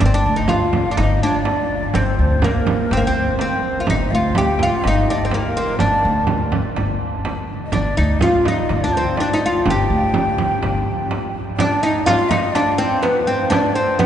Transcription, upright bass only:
0.02 0.20 G1 medium
0.26 0.81 D2 medium
0.98 1.16 G1 medium
1.94 2.13 G1 medium
2.19 2.74 D2 medium
2.91 3.09 G1 medium
3.89 4.07 G1 medium
4.12 4.67 D2 medium
4.85 5.03 G1 medium
5.81 5.99 G1 medium
6.05 6.60 D2 medium
6.77 6.95 G1 medium
7.73 7.92 G1 medium
7.98 8.53 D2 medium
8.70 8.89 G1 medium
9.66 9.84 G1 medium
9.90 10.46 D2 medium
10.63 10.82 G1 medium

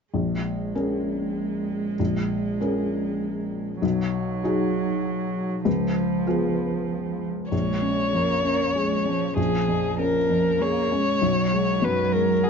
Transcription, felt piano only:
0.14 0.74 A#1 soft
0.75 1.95 C#4 soft
0.75 1.95 G#4 soft
0.75 1.95 A#4 soft
1.99 2.59 A#1 soft
2.61 3.79 C#4 soft
2.61 3.79 G#4 soft
2.61 3.79 A#4 soft
3.82 4.41 B1 soft
4.44 5.62 D#4 soft
4.44 5.62 F#4 soft
4.44 5.62 G#4 soft
5.65 6.25 C#2 soft
6.26 7.47 B3 soft
6.26 7.48 F4 soft
6.26 7.48 G#4 soft
7.51 9.33 A#1 soft
7.81 8.32 C#4 soft
8.13 8.63 F2 soft
8.44 8.94 C#4 soft
8.75 9.25 G#4 soft
9.05 9.55 C#4 soft
9.36 11.16 A#1 soft
9.68 10.17 F2 soft
9.99 10.48 C#4 soft
10.30 10.78 F2 soft
10.61 11.09 G#4 soft
10.92 11.22 C#4 soft
11.22 12.50 B1 soft
11.52 12.01 G#3 soft
11.82 12.31 F#2 soft
12.14 12.50 G#3 soft
12.43 12.50 F#5 soft

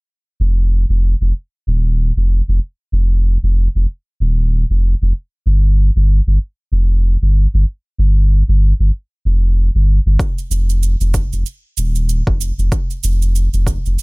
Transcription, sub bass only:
0.40 0.85 F1 medium
0.89 1.15 F1 medium
1.21 1.32 F1 medium
1.67 2.11 D#1 medium
2.16 2.41 F1 medium
2.48 2.59 F1 medium
2.92 3.37 F1 medium
3.43 3.68 F1 medium
3.75 3.86 F1 medium
4.20 4.64 D#1 medium
4.70 4.94 F1 medium
5.02 5.12 F1 loud
5.46 5.90 G1 medium
5.96 6.21 G1 medium
6.27 6.38 G1 medium
6.72 7.16 F1 medium
7.22 7.47 G1 medium
7.54 7.65 G1 loud
7.98 8.43 G1 medium
8.48 8.73 G1 loud
8.80 8.91 G1 medium
9.25 9.69 F1 medium
9.75 10.00 G1 medium
10.06 10.17 G1 medium
10.50 10.95 F1 medium
11.00 11.25 F1 loud
11.32 11.43 F1 medium
11.77 12.22 D#1 medium
12.27 12.52 F1 medium
12.58 12.69 F1 medium
13.04 13.48 F1 medium
13.53 13.78 F1 medium
13.86 13.97 F1 medium

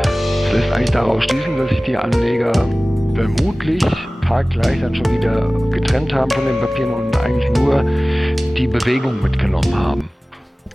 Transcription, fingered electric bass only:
0.05 2.13 G1 medium
2.13 2.51 F1 medium
2.55 3.76 G1 loud
3.81 muted fingered electric bass stroke soft
4.22 5.01 F1 medium
5.06 7.09 A1 medium
7.14 7.51 C#2 medium
7.56 8.76 D2 medium
8.81 muted fingered electric bass stroke soft
9.22 10.01 C2 medium

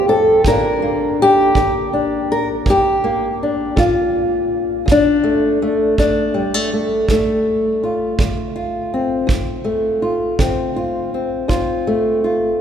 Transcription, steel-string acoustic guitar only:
0.00 0.40 A3 soft
0.00 0.40 C4 soft
0.08 0.45 F2 medium
0.08 0.45 A4 medium
0.46 1.12 G2 medium
0.46 1.55 D3 soft
0.46 0.81 A#3 soft
0.46 1.93 D4 soft
0.46 1.20 A#4 loud
0.82 3.03 A#3 soft
1.22 2.31 G4 loud
1.56 2.22 D3 medium
1.93 3.42 D4 soft
2.32 2.48 A#4 loud
2.66 3.32 G2 medium
2.66 4.52 G4 medium
3.04 4.83 A#3 soft
3.43 3.78 D4 soft
3.76 4.43 D3 medium
3.76 4.88 F4 medium
4.86 5.53 D2 medium
4.92 5.98 D4 medium
5.24 5.62 A3 soft
5.62 6.34 A3 soft
5.99 6.64 D3 medium
5.99 8.19 D4 medium
6.34 6.54 G3 soft
6.54 6.72 A3 soft
6.73 7.10 A3 soft
7.10 7.75 D2 medium
7.10 9.26 A3 soft
7.83 8.55 F4 soft
8.19 8.85 D3 medium
8.56 10.02 F4 soft
8.94 9.25 C4 soft
9.27 9.94 D2 medium
9.64 11.86 A3 soft
10.02 10.76 F4 soft
10.39 11.05 D3 medium
10.39 11.13 C4 soft
10.76 11.48 F4 soft
11.14 12.60 C4 soft
11.48 12.15 D2 medium
11.48 12.24 F4 soft
11.87 12.60 A3 soft
12.24 12.60 F4 soft

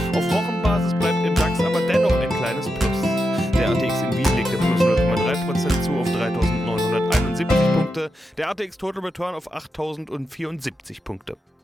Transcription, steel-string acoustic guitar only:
0.00 0.11 G4 medium
0.13 0.30 F4 medium
0.31 0.98 A4 medium
1.03 1.36 A4 medium
1.39 1.57 A4 medium
1.59 1.93 B4 medium
1.94 2.30 C5 medium
2.31 2.63 A4 medium
2.66 2.99 G4 medium
3.03 3.36 E4 medium
3.38 3.43 G4 medium
3.55 3.67 E4 medium
3.67 3.74 F4 medium
3.75 4.08 E4 medium
4.12 4.26 G4 medium
4.26 4.45 A4 medium
4.45 4.80 B4 medium
4.80 5.14 C5 medium
5.17 5.26 A4 medium
5.55 6.03 G4 medium
6.06 6.43 G4 medium
6.43 7.47 A4 medium
7.50 7.84 C5 medium

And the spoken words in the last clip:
Auf Wochenbasis bleibt im DAX aber dennoch ein kleines Plus. Der ATX in Wien legte plus 0,3 Prozent zu auf 3.971 Punkte, der ATX Total Return auf 8.074 Punkte.